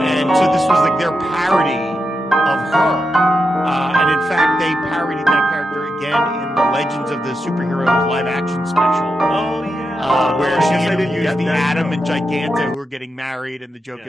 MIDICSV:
0, 0, Header, 1, 2, 480
1, 0, Start_track
1, 0, Tempo, 811908
1, 174, Time_signature, 6, 3, 24, 8
1, 2096, Tempo, 863309
1, 4496, Tempo, 881057
1, 5456, Tempo, 944882
1, 7041, End_track
2, 0, Start_track
2, 0, Title_t, "Grand piano"
2, 0, Program_c, 0, 0
2, 0, Control_c, 0, 64, 127
2, 0, Note_on_c, 0, 34, 45
2, 0, Note_on_c, 0, 41, 35
2, 0, Note_on_c, 0, 55, 32
2, 0, Note_on_c, 0, 60, 38
2, 0, Note_on_c, 0, 62, 37
2, 0, Note_on_c, 0, 72, 52
2, 0, Note_on_c, 0, 74, 64
2, 0, Note_on_c, 0, 77, 52
2, 0, Note_on_c, 0, 79, 61
2, 0, Note_on_c, 0, 81, 55
2, 0, Note_on_c, 0, 82, 56
2, 0, Note_on_c, 0, 84, 76
2, 0, Note_on_c, 0, 86, 77
2, 78, Note_off_c, 0, 60, 0
2, 150, Note_off_c, 0, 34, 0
2, 150, Note_off_c, 0, 77, 0
2, 151, Note_off_c, 0, 81, 0
2, 152, Note_off_c, 0, 72, 0
2, 168, Note_on_c, 0, 85, 71
2, 171, Note_off_c, 0, 82, 0
2, 171, Note_off_c, 0, 84, 0
2, 171, Note_on_c, 0, 82, 59
2, 173, Note_on_c, 0, 73, 54
2, 175, Note_on_c, 0, 39, 53
2, 177, Note_off_c, 0, 55, 0
2, 178, Note_on_c, 0, 78, 60
2, 185, Control_c, 0, 64, 0
2, 186, Note_off_c, 0, 79, 0
2, 187, Note_off_c, 0, 41, 0
2, 188, Note_off_c, 0, 62, 0
2, 189, Note_off_c, 0, 86, 0
2, 191, Note_off_c, 0, 74, 0
2, 281, Control_c, 0, 64, 127
2, 397, Note_off_c, 0, 82, 0
2, 398, Note_off_c, 0, 73, 0
2, 401, Note_off_c, 0, 78, 0
2, 409, Note_on_c, 0, 87, 86
2, 412, Note_on_c, 0, 54, 38
2, 413, Note_off_c, 0, 85, 0
2, 413, Note_on_c, 0, 75, 62
2, 414, Note_on_c, 0, 80, 67
2, 414, Note_on_c, 0, 84, 63
2, 655, Note_on_c, 0, 63, 38
2, 659, Note_on_c, 0, 65, 37
2, 796, Note_off_c, 0, 54, 0
2, 867, Note_off_c, 0, 75, 0
2, 868, Note_off_c, 0, 63, 0
2, 868, Note_off_c, 0, 80, 0
2, 868, Note_off_c, 0, 84, 0
2, 870, Note_off_c, 0, 65, 0
2, 871, Note_off_c, 0, 39, 0
2, 889, Note_off_c, 0, 87, 0
2, 891, Note_on_c, 0, 86, 83
2, 896, Note_on_c, 0, 36, 51
2, 897, Note_on_c, 0, 79, 54
2, 899, Note_on_c, 0, 74, 61
2, 899, Note_on_c, 0, 82, 62
2, 902, Control_c, 0, 64, 0
2, 988, Control_c, 0, 64, 127
2, 1135, Note_on_c, 0, 55, 35
2, 1350, Note_off_c, 0, 79, 0
2, 1351, Note_off_c, 0, 74, 0
2, 1352, Note_off_c, 0, 82, 0
2, 1368, Note_on_c, 0, 91, 72
2, 1371, Note_off_c, 0, 86, 0
2, 1371, Note_on_c, 0, 63, 30
2, 1371, Note_on_c, 0, 84, 61
2, 1374, Note_on_c, 0, 79, 58
2, 1374, Note_on_c, 0, 87, 56
2, 1376, Note_on_c, 0, 70, 36
2, 1519, Note_off_c, 0, 55, 0
2, 1589, Note_off_c, 0, 63, 0
2, 1592, Note_off_c, 0, 70, 0
2, 1594, Note_off_c, 0, 36, 0
2, 1596, Note_off_c, 0, 84, 0
2, 1598, Note_off_c, 0, 79, 0
2, 1598, Note_off_c, 0, 87, 0
2, 1610, Note_on_c, 0, 89, 78
2, 1611, Note_off_c, 0, 91, 0
2, 1616, Note_on_c, 0, 77, 70
2, 1617, Note_on_c, 0, 85, 68
2, 1620, Note_on_c, 0, 39, 47
2, 1620, Note_on_c, 0, 82, 71
2, 1622, Control_c, 0, 64, 0
2, 1731, Control_c, 0, 64, 127
2, 1839, Note_off_c, 0, 77, 0
2, 1839, Note_off_c, 0, 85, 0
2, 1841, Note_off_c, 0, 82, 0
2, 1853, Note_off_c, 0, 89, 0
2, 1856, Note_on_c, 0, 90, 76
2, 1861, Note_on_c, 0, 53, 37
2, 1862, Note_on_c, 0, 84, 64
2, 1863, Note_on_c, 0, 87, 65
2, 1865, Note_on_c, 0, 78, 67
2, 2096, Note_on_c, 0, 63, 40
2, 2100, Note_on_c, 0, 70, 42
2, 2238, Note_off_c, 0, 53, 0
2, 2308, Note_off_c, 0, 63, 0
2, 2310, Note_off_c, 0, 70, 0
2, 2311, Note_off_c, 0, 84, 0
2, 2311, Note_off_c, 0, 87, 0
2, 2312, Note_off_c, 0, 39, 0
2, 2312, Note_off_c, 0, 78, 0
2, 2315, Note_on_c, 0, 91, 73
2, 2323, Note_on_c, 0, 41, 49
2, 2323, Note_on_c, 0, 84, 56
2, 2324, Note_on_c, 0, 87, 65
2, 2326, Note_on_c, 0, 79, 62
2, 2331, Note_off_c, 0, 90, 0
2, 2339, Control_c, 0, 64, 0
2, 2432, Control_c, 0, 64, 127
2, 2551, Note_off_c, 0, 84, 0
2, 2551, Note_off_c, 0, 87, 0
2, 2552, Note_off_c, 0, 79, 0
2, 2559, Note_on_c, 0, 93, 83
2, 2563, Note_on_c, 0, 51, 38
2, 2564, Note_off_c, 0, 91, 0
2, 2564, Note_on_c, 0, 86, 62
2, 2564, Note_on_c, 0, 89, 61
2, 2566, Note_on_c, 0, 81, 55
2, 2807, Note_on_c, 0, 62, 31
2, 2812, Note_on_c, 0, 67, 33
2, 2956, Note_off_c, 0, 51, 0
2, 3031, Note_off_c, 0, 62, 0
2, 3031, Note_off_c, 0, 86, 0
2, 3031, Note_off_c, 0, 89, 0
2, 3032, Note_off_c, 0, 41, 0
2, 3032, Note_off_c, 0, 81, 0
2, 3034, Note_off_c, 0, 67, 0
2, 3051, Note_off_c, 0, 93, 0
2, 3053, Note_on_c, 0, 91, 90
2, 3057, Note_on_c, 0, 87, 66
2, 3060, Note_on_c, 0, 84, 70
2, 3061, Note_on_c, 0, 43, 52
2, 3062, Note_on_c, 0, 79, 58
2, 3068, Control_c, 0, 64, 0
2, 3165, Control_c, 0, 64, 127
2, 3300, Note_on_c, 0, 50, 41
2, 3515, Note_off_c, 0, 87, 0
2, 3516, Note_off_c, 0, 84, 0
2, 3518, Note_off_c, 0, 79, 0
2, 3526, Note_on_c, 0, 89, 80
2, 3533, Note_on_c, 0, 58, 41
2, 3535, Note_off_c, 0, 91, 0
2, 3537, Note_on_c, 0, 82, 59
2, 3538, Note_on_c, 0, 77, 57
2, 3538, Note_on_c, 0, 86, 63
2, 3681, Note_off_c, 0, 50, 0
2, 3759, Note_off_c, 0, 82, 0
2, 3760, Note_off_c, 0, 77, 0
2, 3760, Note_off_c, 0, 86, 0
2, 3770, Note_off_c, 0, 89, 0
2, 3777, Note_on_c, 0, 86, 74
2, 3781, Note_on_c, 0, 62, 36
2, 3781, Note_on_c, 0, 74, 56
2, 3782, Note_on_c, 0, 79, 55
2, 3782, Note_on_c, 0, 82, 63
2, 3917, Note_off_c, 0, 58, 0
2, 4019, Note_on_c, 0, 58, 38
2, 4159, Note_off_c, 0, 62, 0
2, 4263, Note_on_c, 0, 53, 33
2, 4399, Note_off_c, 0, 58, 0
2, 4474, Note_off_c, 0, 43, 0
2, 4475, Note_off_c, 0, 74, 0
2, 4475, Note_off_c, 0, 79, 0
2, 4476, Note_off_c, 0, 82, 0
2, 4495, Note_off_c, 0, 86, 0
2, 4498, Note_on_c, 0, 89, 78
2, 4500, Note_off_c, 0, 53, 0
2, 4503, Note_on_c, 0, 82, 56
2, 4504, Note_on_c, 0, 41, 50
2, 4505, Note_on_c, 0, 77, 56
2, 4505, Note_on_c, 0, 86, 63
2, 4506, Control_c, 0, 64, 0
2, 4605, Control_c, 0, 64, 127
2, 4747, Note_on_c, 0, 53, 37
2, 4956, Note_off_c, 0, 82, 0
2, 4957, Note_off_c, 0, 77, 0
2, 4957, Note_off_c, 0, 86, 0
2, 4976, Note_off_c, 0, 89, 0
2, 4986, Note_on_c, 0, 87, 75
2, 4990, Note_on_c, 0, 75, 51
2, 4992, Note_on_c, 0, 81, 48
2, 4992, Note_on_c, 0, 84, 55
2, 4993, Note_on_c, 0, 63, 32
2, 4993, Note_on_c, 0, 67, 37
2, 5122, Note_off_c, 0, 53, 0
2, 5195, Note_off_c, 0, 41, 0
2, 5199, Note_off_c, 0, 63, 0
2, 5200, Note_off_c, 0, 67, 0
2, 5204, Note_off_c, 0, 75, 0
2, 5205, Note_off_c, 0, 81, 0
2, 5205, Note_off_c, 0, 84, 0
2, 5218, Note_off_c, 0, 87, 0
2, 5221, Control_c, 0, 64, 0
2, 5225, Note_on_c, 0, 86, 64
2, 5227, Note_on_c, 0, 79, 47
2, 5229, Note_on_c, 0, 39, 39
2, 5230, Note_on_c, 0, 82, 50
2, 5231, Note_on_c, 0, 74, 47
2, 5311, Control_c, 0, 64, 127
2, 5472, Note_on_c, 0, 55, 30
2, 5677, Note_off_c, 0, 79, 0
2, 5679, Note_off_c, 0, 74, 0
2, 5679, Note_off_c, 0, 82, 0
2, 5696, Note_off_c, 0, 86, 0
2, 5696, Note_on_c, 0, 84, 49
2, 5700, Note_on_c, 0, 63, 25
2, 5701, Note_on_c, 0, 77, 39
2, 5701, Note_on_c, 0, 81, 41
2, 5702, Note_on_c, 0, 67, 24
2, 5703, Note_on_c, 0, 72, 38
2, 5843, Note_off_c, 0, 55, 0
2, 5917, Note_off_c, 0, 63, 0
2, 5918, Note_off_c, 0, 67, 0
2, 5920, Note_off_c, 0, 39, 0
2, 5921, Note_off_c, 0, 77, 0
2, 5921, Note_off_c, 0, 81, 0
2, 5922, Note_off_c, 0, 72, 0
2, 5935, Note_off_c, 0, 84, 0
2, 5935, Note_on_c, 0, 82, 59
2, 5940, Note_on_c, 0, 34, 35
2, 5942, Note_on_c, 0, 75, 43
2, 5943, Control_c, 0, 64, 0
2, 5943, Note_on_c, 0, 70, 45
2, 5943, Note_on_c, 0, 79, 46
2, 6034, Control_c, 0, 64, 127
2, 6180, Note_on_c, 0, 41, 27
2, 6421, Note_on_c, 0, 58, 31
2, 6568, Note_off_c, 0, 41, 0
2, 6646, Note_off_c, 0, 75, 0
2, 6646, Note_off_c, 0, 79, 0
2, 6647, Note_off_c, 0, 70, 0
2, 6663, Note_off_c, 0, 82, 0
2, 6672, Note_on_c, 0, 62, 31
2, 6803, Note_off_c, 0, 58, 0
2, 6904, Note_on_c, 0, 77, 23
2, 6907, Note_on_c, 0, 58, 29
2, 6919, Note_on_c, 0, 82, 23
2, 6935, Note_on_c, 0, 86, 23
2, 6949, Note_on_c, 0, 93, 23
2, 7041, Note_off_c, 0, 34, 0
2, 7041, Note_off_c, 0, 58, 0
2, 7041, Note_off_c, 0, 62, 0
2, 7041, Note_off_c, 0, 77, 0
2, 7041, Note_off_c, 0, 82, 0
2, 7041, Note_off_c, 0, 86, 0
2, 7041, Note_off_c, 0, 93, 0
2, 7041, End_track
0, 0, End_of_file